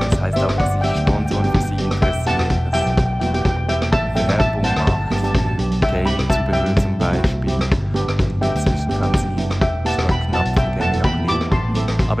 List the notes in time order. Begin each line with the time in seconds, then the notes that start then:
Already playing: A1 C4 E4 G4 D5 G5
0.01 cross-stick, closed hi-hat, high conga
0.12 G1, kick, closed hi-hat
0.33 B3 D4 G4 C5 E5, closed hi-hat, high conga
0.48 G1, cross-stick, closed hi-hat
0.58 D5 F#5, kick, closed hi-hat
0.81 B3 D4 G4 E5 G5, closed hi-hat, low conga
0.89 G5
0.96 D2 G5, closed hi-hat
1.05 G5, kick, closed hi-hat
1.12 G5
1.20 G5
1.26 G5
1.30 G1 B3 D4 F#4, closed hi-hat, high conga, low conga
1.35 G5
1.42 B3 D4 G4 G5, closed hi-hat
1.49 G5
1.55 G1 G5, kick, closed hi-hat, high conga
1.63 G5
1.78 B3 D4 G4, closed hi-hat, low conga
1.91 cross-stick, closed hi-hat, high conga
2.02 E1 E5 G5, kick, closed hi-hat
2.26 B3 E4 G4 F#5 A5, closed hi-hat, high conga
2.38 E1, cross-stick, closed hi-hat
2.50 kick, closed hi-hat
2.73 B3 E4 G4 E5 G5, closed hi-hat, low conga
2.82 G5
2.86 B1 G5, closed hi-hat
2.97 G5, kick, closed hi-hat
3.06 G5
3.13 G5
3.19 E1 B3 E4 F#4 G5, closed hi-hat, high conga, low conga
3.27 G5
3.33 B3 E4 G4 G5, closed hi-hat
3.41 E1 G5, kick, closed hi-hat
3.45 G5, high conga
3.56 G5
3.68 B3 E4 G4 E5 G5, closed hi-hat, low conga
3.81 cross-stick, closed hi-hat, high conga
3.92 A1 E5 A5, kick, closed hi-hat
4.15 C4 E4 A4 E5 G5, closed hi-hat, high conga, low conga
4.29 A1, cross-stick, closed hi-hat
4.39 E5 A5, kick, closed hi-hat
4.63 C4 E4 C5 F#5 A5, closed hi-hat, high conga, low conga
4.71 A5
4.76 D2 A5, cross-stick, closed hi-hat
4.85 G1 A5, kick, closed hi-hat
4.93 A5
5.01 A5
5.08 G1 B3 D4 G4 A5, cross-stick, closed hi-hat, high conga, low conga
5.17 A5
5.23 B3 D4 G4 A5, closed hi-hat
5.31 A1 A5, kick, closed hi-hat, high conga
5.39 A5
5.46 A5, high conga
5.58 B1 B3 D4 G4, closed hi-hat, low conga
5.71 closed hi-hat, low conga
5.82 C2 E5 G5, kick, closed hi-hat
6.05 C4 E4 G4 G5 B5, closed hi-hat, high conga
6.18 C2, cross-stick, closed hi-hat
6.29 E5 A5, kick, closed hi-hat
6.52 C4 E4 G4 E5 G5, closed hi-hat, low conga
6.66 G2, closed hi-hat
6.77 kick, closed hi-hat
6.99 C2 C4 E4 A4, closed hi-hat, high conga, low conga
7.13 C4 E4 F#4, closed hi-hat
7.24 C2, kick, closed hi-hat, high conga
7.47 C4 E4 G4, closed hi-hat, low conga
7.59 cross-stick, closed hi-hat, high conga
7.72 G1, kick, closed hi-hat
7.94 B3 D4 G4, closed hi-hat, high conga
8.08 G1, cross-stick, closed hi-hat
8.19 kick, closed hi-hat
8.41 B3 D4 G4 E5 G5, closed hi-hat, low conga
8.50 G5
8.55 D2 G5, closed hi-hat
8.63 G5, kick, closed hi-hat
8.71 G5
8.79 G5
8.86 G1 B3 D4 G4 G5, high conga, low conga
8.91 closed hi-hat
8.95 G5
9.02 B3 D4 G4 G5, closed hi-hat
9.09 G5
9.14 F#1 G5, kick, closed hi-hat, high conga
9.25 G5
9.37 B3 D4 E4, closed hi-hat, low conga
9.50 cross-stick, closed hi-hat, high conga
9.61 E1 E5 G5, kick, closed hi-hat
9.84 B3 E4 G4 F#5 A5, closed hi-hat, high conga
9.98 E1, cross-stick, closed hi-hat
10.09 G5 B5, kick, closed hi-hat
10.32 B3 E4 F#4 F#5 A5, closed hi-hat, low conga
10.45 B1, closed hi-hat
10.56 E5 G5, kick, closed hi-hat
10.80 E1 B3 E4 A4 F#5 A5, closed hi-hat, high conga, low conga
10.93 B3 E4 A4, closed hi-hat
11.04 E2 G5 B5, kick, closed hi-hat, high conga
11.27 B3 E4 G4 B5 D6, closed hi-hat, low conga
11.40 cross-stick, closed hi-hat, high conga
11.51 A1 A5 C6, kick, closed hi-hat
11.74 C4 E4 A4, closed hi-hat, high conga, low conga
11.88 A1, cross-stick, closed hi-hat
11.99 kick, closed hi-hat